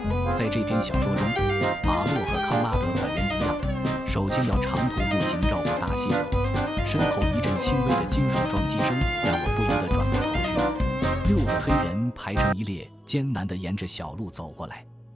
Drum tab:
CC |--------|--------|--------|--------|
SD |--------|--o---o-|--o---o-|--o---o-|
BD |--------|o---o---|o---o---|o---o---|

CC |--------|--------|--------|--------|
SD |--o---oo|-oo---o-|-oo--oo-|-oo---o-|
BD |o---o---|o---o---|o---o---|o---o---|

CC |--------|--------|--------|--------|
SD |--o---o-|--o---o-|--o---o-|-oo---o-|
BD |o---o---|o---o---|o---o---|o---o---|

CC |--------|------x-|
SD |--o-oooo|o-------|
BD |o---o---|o-----o-|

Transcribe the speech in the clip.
在这篇小说中，马洛和康拉德本人一样，首先要长途步行绕过大溪流，身后一阵轻微的金属撞击声让我不由得转过头去。六个黑人排成一列，艰难地沿着小路走过来，